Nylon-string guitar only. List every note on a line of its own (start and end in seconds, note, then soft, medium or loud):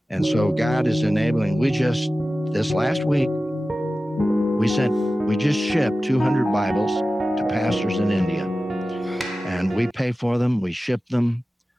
0.20 4.20 D#3 medium
0.70 1.69 F#4 medium
1.20 2.19 C#4 medium
1.70 2.70 F#4 medium
2.20 3.19 C#4 medium
2.70 4.70 F#4 medium
3.20 4.30 C#4 medium
3.70 4.30 A#4 medium
4.20 7.80 G#3 medium
4.70 5.69 F#4 medium
5.20 6.19 D#4 medium
5.70 6.70 F#4 medium
6.20 7.19 D#4 medium
6.70 8.70 F#4 medium
7.20 7.80 D#4 medium
7.70 8.20 F#3 medium
8.20 9.91 F#3 medium
8.70 9.69 F4 medium
9.20 9.91 C#4 medium
9.70 9.91 F4 medium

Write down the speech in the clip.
And so God is enabling. We just, this last week, we sent, we just shipped 200 Bibles to pastors in India. And we pay for them, we ship them.